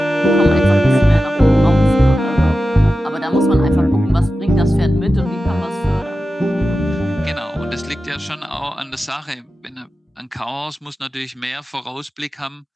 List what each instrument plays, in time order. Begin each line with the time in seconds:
Already playing: fm electric piano D#3 G3 D4 F4 A#4, tenor saxophone D4
0.24 fm electric piano G3 D4 D#4 F4 A#4
0.45 fretless electric bass D#2
0.63 fretless electric bass G2
0.84 fretless electric bass C3
1.02 fretless electric bass G#1
1.39 fretless electric bass G#1, fm electric piano G3 C4 D4 D#4 A#4, tenor saxophone C4
1.99 fretless electric bass C2
2.18 tenor saxophone A#3
2.37 fretless electric bass D#2
2.75 fretless electric bass G#1
3.32 fm electric piano G3 C4 D4 D#4 A#4
3.53 fretless electric bass C2
3.71 fretless electric bass D#2
3.91 fretless electric bass G#2
4.09 fretless electric bass G#1
4.47 fretless electric bass G1, fm electric piano F3 G3 A#3 D4 G4
5.07 fretless electric bass C2
5.18 tenor saxophone C4
5.25 tenor saxophone A#3
5.45 fretless electric bass F2
5.84 fretless electric bass G1
6.02 tenor saxophone D4
6.40 fm electric piano F3 G3 A#3 D4 G4
6.61 fretless electric bass A#1
6.79 fretless electric bass D2
6.99 fretless electric bass G2
7.17 fretless electric bass D#2
7.54 fretless electric bass D#2, fm electric piano D#3 G3 A#3 F4 D5, tenor saxophone F4
8.15 fretless electric bass G2
8.34 tenor saxophone D#4
8.53 fretless electric bass A#1
8.92 fretless electric bass D#2
9.47 fm electric piano D#3 G3 A#3 D4 F4
9.68 fretless electric bass G2
10.07 fretless electric bass A#1